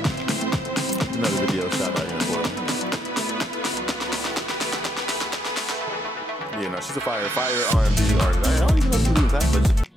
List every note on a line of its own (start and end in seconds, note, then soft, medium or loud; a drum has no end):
0.00 5.81 A2 medium
0.00 5.81 E3 medium
0.00 1.93 A3 medium
0.00 1.93 E4 medium
0.00 riser medium
0.05 0.14 A3 medium
0.05 0.91 C4 medium
0.05 0.91 C5 medium
0.05 1.95 C5 medium
0.05 5.77 B5 medium
0.05 kick loud
0.05 snare medium
0.05 closed hi-hat medium
0.17 0.22 E3 medium
0.17 closed hi-hat soft
0.29 0.40 A3 medium
0.29 snare medium
0.29 open hi-hat loud
0.41 0.49 A3 medium
0.41 closed hi-hat medium
0.53 0.58 A3 medium
0.53 kick loud
0.53 snare medium
0.53 closed hi-hat medium
0.65 0.74 A4 medium
0.65 closed hi-hat medium
0.77 0.82 C4 medium
0.77 snare medium
0.77 open hi-hat medium
0.89 0.94 G3 medium
0.89 closed hi-hat medium
1.01 1.10 A3 medium
1.01 1.87 C4 loud
1.01 1.88 C5 loud
1.01 kick loud
1.01 snare medium
1.01 closed hi-hat soft
1.13 1.18 E3 medium
1.13 closed hi-hat medium
1.25 1.36 A3 medium
1.25 snare medium
1.25 mid tom medium
1.25 open hi-hat loud
1.37 1.45 A3 medium
1.37 closed hi-hat medium
1.49 1.54 A3 medium
1.49 kick loud
1.49 snare medium
1.49 closed hi-hat medium
1.49 mid tom medium
1.61 1.69 A4 medium
1.61 closed hi-hat medium
1.73 1.78 C4 medium
1.73 snare medium
1.73 open hi-hat medium
1.85 1.90 G3 medium
1.85 closed hi-hat medium
1.97 3.87 A2 medium
1.97 2.06 A3 medium
1.97 3.87 B3 medium
1.97 2.84 B3 loud
1.97 3.87 F#4 medium
1.97 2.84 B4 loud
1.97 3.87 D5 medium
1.97 kick loud
1.97 snare medium
1.97 closed hi-hat medium
2.09 2.14 E3 medium
2.09 closed hi-hat medium
2.21 2.32 A3 loud
2.21 snare medium
2.21 mid tom medium
2.21 open hi-hat loud
2.33 2.41 A3 loud
2.33 closed hi-hat medium
2.45 2.50 A3 medium
2.45 kick loud
2.45 snare medium
2.45 closed hi-hat medium
2.57 2.66 A4 medium
2.57 closed hi-hat medium
2.57 mid tom medium
2.69 2.74 B3 loud
2.69 snare medium
2.69 open hi-hat medium
2.81 2.86 F#3 medium
2.81 closed hi-hat medium
2.93 3.02 A3 medium
2.93 3.80 B3 loud
2.93 3.80 B4 loud
2.93 kick loud
2.93 snare medium
2.93 closed hi-hat medium
3.05 3.10 E3 medium
3.05 closed hi-hat medium
3.17 3.28 A3 loud
3.17 snare medium
3.17 open hi-hat loud
3.29 3.38 A3 medium
3.29 closed hi-hat medium
3.41 3.46 A3 medium
3.41 kick loud
3.41 snare medium
3.41 closed hi-hat medium
3.41 mid tom medium
3.53 3.61 A4 medium
3.53 closed hi-hat medium
3.65 3.70 B3 loud
3.65 snare medium
3.65 open hi-hat medium
3.77 3.82 F#3 medium
3.77 closed hi-hat medium
3.89 3.98 A3 medium
3.89 5.79 A3 medium
3.89 4.35 B3 loud
3.89 5.79 E4 medium
3.89 4.35 B4 loud
3.89 5.79 F#5 medium
3.89 5.79 G5 medium
3.89 kick loud
3.89 snare medium
3.89 closed hi-hat medium
4.01 4.06 E3 medium
4.01 snare medium
4.01 closed hi-hat medium
4.13 4.24 A3 loud
4.13 snare medium
4.13 open hi-hat loud
4.25 4.33 A3 loud
4.25 snare medium
4.25 closed hi-hat medium
4.37 4.46 A3 medium
4.37 4.83 B3 loud
4.37 4.83 B4 loud
4.37 kick loud
4.37 snare loud
4.37 closed hi-hat medium
4.49 4.54 E3 medium
4.49 snare medium
4.49 closed hi-hat medium
4.61 4.72 A3 loud
4.61 snare medium
4.61 open hi-hat medium
4.73 4.82 A3 loud
4.73 snare medium
4.73 closed hi-hat medium
4.85 4.94 A3 medium
4.85 5.31 B3 loud
4.85 5.31 B4 loud
4.85 kick loud
4.85 snare medium
4.85 closed hi-hat medium
4.97 5.02 E3 medium
4.97 snare medium
4.97 closed hi-hat medium
5.09 5.20 A3 loud
5.09 snare medium
5.09 mid tom medium
5.09 open hi-hat loud
5.21 5.29 A3 loud
5.21 snare medium
5.21 closed hi-hat medium
5.33 5.42 A3 medium
5.33 5.79 B3 loud
5.33 5.79 B4 loud
5.33 kick loud
5.33 snare medium
5.33 closed hi-hat medium
5.33 mid tom medium
5.45 5.50 E3 medium
5.45 snare medium
5.45 closed hi-hat medium
5.57 5.68 A3 loud
5.57 snare loud
5.57 open hi-hat medium
5.69 5.78 A3 loud
5.69 snare medium
5.69 closed hi-hat medium
5.81 5.90 A3 medium
5.93 5.98 E3 medium
6.05 6.14 A3 medium
6.17 6.22 E3 medium
6.29 6.38 A3 medium
6.41 6.46 E3 medium
6.53 6.62 A3 medium
6.65 6.70 E3 medium
6.77 6.86 A3 medium
6.77 reverse cymbal medium
6.89 6.94 E3 medium
7.01 7.10 A3 medium
7.13 7.18 E3 medium
7.25 7.34 A3 medium
7.37 7.42 E3 medium
7.49 7.58 A3 medium
7.61 7.66 E3 medium
7.72 9.84 A2 medium
7.72 9.84 E3 medium
7.72 7.82 A3 medium
7.72 9.63 A3 medium
7.72 9.63 E4 medium
7.72 9.84 B4 medium
7.72 9.63 C5 medium
7.72 kick loud
7.72 closed hi-hat medium
7.72 crash loud
7.72 sub drop medium
7.72 cabasa medium
7.85 7.90 E3 medium
7.85 closed hi-hat medium
7.85 cabasa soft
7.97 8.07 A1 loud
7.97 8.08 A3 loud
7.97 closed hi-hat medium
7.97 open hi-hat loud
7.97 cabasa medium
8.09 8.19 A1 medium
8.09 8.17 A3 loud
8.09 closed hi-hat medium
8.09 cabasa soft
8.21 kick loud
8.21 snare loud
8.21 clap loud
8.21 closed hi-hat medium
8.21 cabasa medium
8.33 8.41 A4 medium
8.33 closed hi-hat medium
8.33 cabasa soft
8.44 8.55 B1 loud
8.44 8.50 C4 loud
8.44 closed hi-hat medium
8.44 open hi-hat medium
8.44 cabasa medium
8.57 8.67 B1 medium
8.57 8.62 G3 medium
8.57 closed hi-hat medium
8.57 cabasa soft
8.68 8.78 A3 medium
8.68 kick loud
8.68 closed hi-hat medium
8.68 cabasa medium
8.80 8.89 E3 medium
8.80 snare soft
8.80 closed hi-hat medium
8.80 cabasa soft
8.92 9.03 A1 medium
8.92 8.98 A4 medium
8.92 closed hi-hat medium
8.92 mid tom medium
8.92 open hi-hat loud
8.92 cabasa medium
9.05 9.15 A1 medium
9.05 9.16 C4 medium
9.05 snare soft
9.05 closed hi-hat medium
9.05 cabasa soft
9.16 9.26 A3 medium
9.16 kick loud
9.16 snare loud
9.16 clap loud
9.16 closed hi-hat medium
9.16 mid tom medium
9.16 cabasa medium
9.29 9.34 E3 medium
9.29 closed hi-hat medium
9.29 cabasa soft
9.40 9.51 C2 medium
9.40 9.52 A3 loud
9.40 closed hi-hat medium
9.40 mid tom medium
9.40 open hi-hat medium
9.40 cabasa loud
9.53 9.63 C2 medium
9.53 9.61 A3 loud
9.53 closed hi-hat medium
9.53 closed hi-hat soft
9.53 cabasa soft
9.65 9.70 A3 medium
9.65 9.84 B3 medium
9.65 9.84 F#4 medium
9.65 9.84 D5 medium
9.65 kick loud
9.65 closed hi-hat medium
9.65 cabasa medium
9.77 9.84 A4 medium
9.77 closed hi-hat medium
9.77 cabasa soft